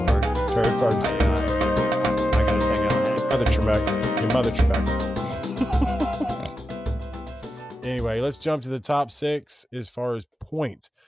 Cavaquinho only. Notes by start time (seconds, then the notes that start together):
0.22 G4 B4 F5
0.35 D4 G4 B4 F5
0.48 G4 B4 F5
0.64 D#4 A#4 C5 D#5
0.79 A#4 C5 D#5
0.92 muted cavaquinho stroke
1.05 A#4 C5 D#5
1.35 A#4 C5 D#5
1.47 D#4 A#4 C5 D#5
1.61 A#4 C5 D#5
1.77 D#4 A#4 C5 D#5
1.91 A#4 C5 D#5
2.04 muted cavaquinho stroke
2.47 A#4 C5 D#5
2.60 D#4 A#4 C5 D#5
2.73 A#4 C5 D#5
2.89 D#4 A#4 C5 D#5
3.03 A#4 C5 D#5
3.16 muted cavaquinho stroke
3.29 A#4 C5 D#5
3.60 A#4 C5 D#5
3.74 D#4 A#4 C5 D#5
3.86 A#4 C5 D#5
4.02 D#4 A#4 C5 D#5
4.17 A#4 C5 D#5
4.30 muted cavaquinho stroke
4.74 A#4 C5 D#5
4.86 D#4 A#4 C5 D#5
5.00 A#4 C5 D#5
5.16 G4 B4 C5 E5
5.30 B4 C5 E5
5.44 muted cavaquinho stroke
5.56 B4 C5 E5
5.72 G4 B4 C5 E5
5.86 B4 C5 E5
5.99 G4 B4 C5 E5
6.12 B4 C5 E5
6.27 G4 B4 C5 E5
6.56 muted cavaquinho stroke
6.69 B4 C5 E5
6.99 B4 C5 E5
7.13 G4 B4 C5 E5
7.26 B4 C5 E5
7.43 D4 A4 B4 D5
7.57 A4 B4 D5
7.69 muted cavaquinho stroke
7.82 A4 B4 D5
7.99 D4 A4 B4 D5
8.14 A4 B4 D5
8.27 D4 A4 B4 D5
8.40 A4 B4 D5
8.56 E4 G#4 B4 D5
8.84 muted cavaquinho stroke
8.96 G#4 B4 D5
9.26 G#4 B4 D5
9.39 E4 G#4 B4
9.52 G#4 B4 D5